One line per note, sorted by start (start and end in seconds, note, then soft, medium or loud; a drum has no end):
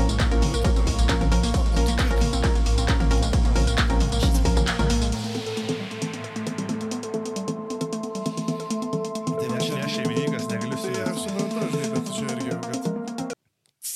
0.00 5.17 A2 medium
0.00 5.12 A#4 medium
0.00 5.12 F5 medium
0.00 5.12 C#6 medium
0.09 0.19 A#1 medium
0.09 0.13 G#3 medium
0.09 closed hi-hat medium
0.09 tambourine medium
0.20 0.27 A#3 medium
0.20 kick loud
0.20 clap loud
0.20 closed hi-hat medium
0.20 ride medium
0.20 tambourine medium
0.31 0.42 A#1 medium
0.31 0.40 F3 loud
0.31 0.38 A#3 medium
0.31 0.40 C#4 medium
0.31 0.40 A#4 loud
0.31 closed hi-hat medium
0.31 tambourine soft
0.42 0.49 C4 medium
0.42 open hi-hat loud
0.42 mid tom medium
0.54 0.64 A#1 medium
0.54 0.58 A#4 medium
0.54 closed hi-hat soft
0.54 tambourine medium
0.64 1.07 F3 medium
0.64 0.71 A#3 loud
0.64 1.07 C#4 medium
0.64 1.07 A#4 loud
0.64 kick loud
0.64 closed hi-hat medium
0.64 ride medium
0.64 tambourine medium
0.76 0.80 C4 medium
0.76 closed hi-hat medium
0.76 tambourine soft
0.87 0.98 A#1 loud
0.87 0.91 G#3 medium
0.87 kick medium
0.87 open hi-hat loud
0.98 1.09 A#1 medium
0.98 1.05 A#3 medium
0.98 closed hi-hat soft
0.98 tambourine medium
1.09 1.19 F3 medium
1.09 1.16 A#3 medium
1.09 1.19 C#4 medium
1.09 1.19 A#4 medium
1.09 kick loud
1.09 clap loud
1.09 closed hi-hat medium
1.09 ride medium
1.09 tambourine medium
1.21 1.31 A#1 medium
1.21 1.30 F3 medium
1.21 1.27 C4 medium
1.21 1.30 C#4 medium
1.21 1.30 A#4 medium
1.21 closed hi-hat soft
1.21 mid tom loud
1.21 tambourine soft
1.32 1.43 A#1 loud
1.32 1.47 F3 loud
1.32 1.47 C#4 medium
1.32 1.47 A#4 loud
1.32 1.36 A#4 medium
1.32 open hi-hat loud
1.43 1.54 A#1 medium
1.43 1.50 A#3 loud
1.43 open hi-hat medium
1.43 tambourine medium
1.54 1.58 C4 medium
1.54 kick loud
1.54 closed hi-hat medium
1.54 ride medium
1.54 tambourine medium
1.66 1.70 G#3 medium
1.66 closed hi-hat medium
1.66 tambourine soft
1.76 1.88 A#1 loud
1.76 1.86 F3 medium
1.76 1.83 A#3 medium
1.76 1.86 C#4 medium
1.76 1.86 A#4 loud
1.76 open hi-hat loud
1.88 1.99 A#1 medium
1.88 1.95 A#3 medium
1.88 closed hi-hat medium
1.88 tambourine medium
1.99 2.06 C4 medium
1.99 kick loud
1.99 clap loud
1.99 closed hi-hat medium
1.99 ride medium
1.99 tambourine medium
2.10 2.21 A#1 medium
2.10 2.19 F3 loud
2.10 2.19 C#4 medium
2.10 2.19 A#4 loud
2.10 2.14 A#4 medium
2.10 closed hi-hat medium
2.10 tambourine soft
2.21 2.28 A#3 loud
2.21 open hi-hat loud
2.21 mid tom medium
2.33 2.43 A#1 medium
2.33 2.37 C4 medium
2.33 closed hi-hat soft
2.33 tambourine medium
2.44 2.86 F3 medium
2.44 2.48 G#3 medium
2.44 2.86 C#4 medium
2.44 2.86 A#4 medium
2.44 kick loud
2.44 clap medium
2.44 open hi-hat medium
2.44 ride medium
2.44 tambourine medium
2.55 2.62 A#3 medium
2.55 closed hi-hat medium
2.55 tambourine soft
2.66 2.77 A#1 medium
2.66 2.73 A#3 medium
2.66 open hi-hat loud
2.78 2.88 A#1 medium
2.78 2.84 C4 medium
2.78 closed hi-hat medium
2.78 tambourine medium
2.88 2.98 F3 medium
2.88 2.98 C#4 medium
2.88 2.93 A#4 medium
2.88 2.98 A#4 loud
2.88 kick loud
2.88 clap loud
2.88 closed hi-hat medium
2.88 ride medium
2.88 tambourine medium
3.00 3.10 A#1 medium
3.00 3.09 F3 medium
3.00 3.06 A#3 loud
3.00 3.09 C#4 medium
3.00 3.09 A#4 medium
3.00 closed hi-hat medium
3.00 mid tom medium
3.00 tambourine soft
3.11 3.22 A#1 loud
3.11 3.26 F3 medium
3.11 3.15 C4 medium
3.11 3.26 C#4 medium
3.11 3.26 A#4 loud
3.11 open hi-hat loud
3.23 3.33 A#1 medium
3.23 3.26 G#3 medium
3.23 closed hi-hat soft
3.23 tambourine medium
3.33 3.40 A#3 medium
3.33 kick loud
3.33 closed hi-hat medium
3.33 ride medium
3.33 tambourine medium
3.45 3.51 A#3 medium
3.45 closed hi-hat medium
3.45 tambourine soft
3.56 3.67 A#1 loud
3.56 3.65 F3 medium
3.56 3.63 C4 medium
3.56 3.65 C#4 medium
3.56 3.65 A#4 loud
3.56 open hi-hat loud
3.56 mid tom medium
3.67 3.78 A#1 medium
3.67 3.71 A#4 medium
3.67 closed hi-hat medium
3.67 tambourine medium
3.78 3.85 A#3 loud
3.78 kick loud
3.78 clap loud
3.78 closed hi-hat medium
3.78 ride medium
3.78 tambourine medium
3.90 4.00 A#1 medium
3.90 3.98 F3 loud
3.90 3.93 C4 medium
3.90 3.98 C#4 medium
3.90 3.98 A#4 loud
3.90 closed hi-hat medium
3.90 tambourine soft
4.00 4.05 G#3 medium
4.00 open hi-hat loud
4.00 mid tom medium
4.12 4.23 A#1 medium
4.12 4.18 A#3 medium
4.12 closed hi-hat medium
4.12 tambourine medium
4.23 4.43 F3 medium
4.23 4.30 A#3 medium
4.23 4.43 C#4 medium
4.23 4.43 A#4 medium
4.23 kick loud
4.23 closed hi-hat medium
4.23 ride medium
4.23 tambourine medium
4.34 4.41 C4 medium
4.34 closed hi-hat medium
4.34 tambourine soft
4.45 4.56 A#1 medium
4.45 4.55 F3 medium
4.45 4.49 A#3 medium
4.45 4.55 C#4 medium
4.45 4.55 A#4 loud
4.45 kick medium
4.45 open hi-hat loud
4.57 4.67 A#1 medium
4.57 4.71 F3 medium
4.57 4.63 A#3 medium
4.57 4.71 C#4 medium
4.57 4.71 A#4 medium
4.57 closed hi-hat medium
4.57 mid tom medium
4.57 tambourine medium
4.67 4.72 A#3 medium
4.67 clap loud
4.67 closed hi-hat medium
4.67 ride medium
4.67 tambourine medium
4.79 4.89 A#1 medium
4.79 4.88 F3 medium
4.79 4.83 G#3 medium
4.79 4.88 C#4 medium
4.79 4.88 A#4 loud
4.79 closed hi-hat medium
4.79 mid tom medium
4.79 tambourine soft
4.90 5.01 A#1 loud
4.90 4.97 A#3 loud
4.90 open hi-hat loud
5.02 5.12 A#1 medium
5.02 5.05 G#3 medium
5.02 open hi-hat medium
5.02 tambourine medium
5.12 5.19 A3 medium
5.12 12.29 A4 medium
5.12 closed hi-hat medium
5.12 downlifter medium
5.24 5.30 A3 medium
5.24 closed hi-hat soft
5.35 5.44 E3 medium
5.35 5.42 B3 medium
5.35 5.44 C4 medium
5.35 5.44 A4 loud
5.35 closed hi-hat soft
5.39 12.29 E5 medium
5.39 12.29 C6 medium
5.46 5.50 A4 medium
5.46 closed hi-hat medium
5.57 5.64 A3 loud
5.57 closed hi-hat medium
5.69 5.77 E3 loud
5.69 5.73 B3 medium
5.69 5.77 C4 medium
5.69 5.77 A4 loud
5.69 closed hi-hat medium
5.80 5.84 G3 medium
5.91 5.98 A3 medium
5.91 closed hi-hat soft
6.02 6.44 E3 medium
6.02 6.09 A3 medium
6.02 6.44 C4 medium
6.02 6.44 A4 medium
6.02 closed hi-hat medium
6.13 6.20 B3 medium
6.13 closed hi-hat medium
6.24 6.28 A4 medium
6.24 closed hi-hat soft
6.36 6.42 A3 loud
6.36 closed hi-hat soft
6.47 6.56 E3 medium
6.47 6.51 B3 medium
6.47 6.56 C4 medium
6.47 6.56 A4 medium
6.47 closed hi-hat medium
6.58 6.67 E3 medium
6.58 6.62 G3 medium
6.58 6.67 C4 medium
6.58 6.67 A4 medium
6.58 closed hi-hat medium
6.69 6.84 E3 medium
6.69 6.76 A3 medium
6.69 6.84 C4 medium
6.69 6.84 A4 loud
6.69 closed hi-hat medium
6.81 6.87 A3 medium
6.81 closed hi-hat soft
6.91 6.98 B3 medium
6.91 closed hi-hat medium
7.03 7.07 A4 medium
7.03 closed hi-hat medium
7.14 7.23 E3 medium
7.14 7.21 A3 medium
7.14 7.23 C4 medium
7.14 7.23 A4 loud
7.14 closed hi-hat soft
7.25 7.29 B3 medium
7.25 closed hi-hat medium
7.36 7.40 G3 medium
7.36 closed hi-hat medium
7.48 7.57 E3 loud
7.48 7.54 A3 medium
7.48 7.57 C4 medium
7.48 7.57 A4 loud
7.48 closed hi-hat medium
7.59 7.66 A3 medium
7.70 7.77 B3 medium
7.70 closed hi-hat medium
7.81 8.23 E3 medium
7.81 8.23 C4 medium
7.81 8.23 A4 loud
7.81 7.85 A4 medium
7.81 closed hi-hat medium
7.93 7.99 A3 loud
7.93 closed hi-hat medium
8.03 8.08 B3 medium
8.03 closed hi-hat soft
8.15 8.19 G3 medium
8.15 closed hi-hat medium
8.26 8.35 E3 medium
8.26 8.33 A3 medium
8.26 8.35 C4 medium
8.26 8.35 A4 medium
8.26 closed hi-hat medium
8.37 8.46 E3 medium
8.37 8.44 A3 medium
8.37 8.46 C4 medium
8.37 8.46 A4 medium
8.37 closed hi-hat medium
8.48 8.63 E3 medium
8.48 8.55 B3 medium
8.48 8.63 C4 medium
8.48 8.63 A4 loud
8.48 closed hi-hat medium
8.60 8.64 A4 medium
8.60 closed hi-hat soft
8.70 8.77 A3 loud
8.70 closed hi-hat medium
8.82 8.86 B3 medium
8.82 closed hi-hat medium
8.93 9.02 E3 medium
8.93 8.97 G3 medium
8.93 9.02 C4 medium
8.93 9.02 A4 loud
8.93 closed hi-hat soft
9.05 9.11 A3 medium
9.05 closed hi-hat medium
9.15 9.22 A3 medium
9.15 closed hi-hat medium
9.27 9.36 E3 loud
9.27 9.33 B3 medium
9.27 9.36 C4 medium
9.27 9.36 A4 loud
9.27 closed hi-hat medium
9.38 9.42 A4 medium
9.49 9.56 A3 loud
9.49 closed hi-hat soft
9.60 10.02 E3 medium
9.60 9.64 B3 medium
9.60 10.02 C4 medium
9.60 10.02 A4 medium
9.60 closed hi-hat medium
9.72 9.76 G3 medium
9.72 closed hi-hat medium
9.82 9.89 A3 medium
9.82 closed hi-hat soft
9.94 10.00 A3 medium
9.94 closed hi-hat medium
10.05 10.14 E3 medium
10.05 10.12 B3 medium
10.05 10.14 C4 medium
10.05 10.14 A4 medium
10.05 closed hi-hat medium
10.16 10.25 E3 medium
10.16 10.25 C4 medium
10.16 10.20 A4 medium
10.16 10.25 A4 medium
10.16 closed hi-hat medium
10.27 10.42 E3 medium
10.27 10.34 A3 loud
10.27 10.42 C4 medium
10.27 10.42 A4 loud
10.27 closed hi-hat medium
10.39 10.43 B3 medium
10.39 closed hi-hat soft
10.50 10.54 G3 medium
10.50 closed hi-hat medium
10.61 10.68 A3 medium
10.61 closed hi-hat soft
10.72 10.82 E3 medium
10.72 10.79 A3 medium
10.72 10.82 C4 medium
10.72 10.82 A4 loud
10.72 closed hi-hat soft
10.84 10.90 B3 medium
10.84 closed hi-hat soft
10.94 10.99 A4 medium
10.94 closed hi-hat medium
11.06 11.15 E3 loud
11.06 11.12 A3 loud
11.06 11.15 C4 medium
11.06 11.15 A4 loud
11.06 closed hi-hat medium
11.17 11.21 B3 medium
11.28 11.32 G3 medium
11.28 closed hi-hat medium
11.39 11.59 E3 medium
11.39 11.46 A3 medium
11.39 11.59 C4 medium
11.39 11.59 A4 loud
11.39 closed hi-hat medium
11.51 11.57 A3 medium
11.51 closed hi-hat medium
11.62 11.71 E3 medium
11.62 11.68 B3 medium
11.62 11.71 C4 medium
11.62 11.71 A4 medium
11.62 closed hi-hat soft
11.73 11.88 E3 medium
11.73 11.87 C4 medium
11.73 11.77 A4 medium
11.73 11.87 A4 medium
11.73 closed hi-hat soft
11.84 11.91 A3 loud
11.84 closed hi-hat medium
11.96 12.04 E3 medium
11.96 11.99 B3 medium
11.96 12.04 C4 medium
11.96 12.04 A4 medium
11.96 closed hi-hat medium
12.06 12.10 G3 medium
12.06 closed hi-hat medium
12.18 12.24 A3 medium
12.18 closed hi-hat soft
12.29 12.36 A#3 medium
12.29 13.33 A#4 medium
12.29 closed hi-hat medium
12.35 13.33 F5 medium
12.40 12.47 C4 medium
12.40 closed hi-hat soft
12.51 12.61 F3 medium
12.51 12.61 C#4 medium
12.51 12.55 A#4 medium
12.51 12.61 A#4 loud
12.51 closed hi-hat soft
12.63 12.69 A#3 loud
12.63 closed hi-hat soft
12.73 12.78 C4 medium
12.73 closed hi-hat medium
12.85 12.94 F3 medium
12.85 12.89 G#3 medium
12.85 12.94 C#4 medium
12.85 12.94 A#4 loud
12.85 closed hi-hat medium
12.96 13.03 A#3 medium
12.96 13.33 C#6 medium
13.08 13.14 A#3 medium
13.08 closed hi-hat soft
13.18 13.33 F3 medium
13.18 13.25 C4 medium
13.18 13.33 C#4 medium
13.18 13.33 A#4 medium
13.18 closed hi-hat medium
13.30 13.33 A#4 medium
13.30 closed hi-hat soft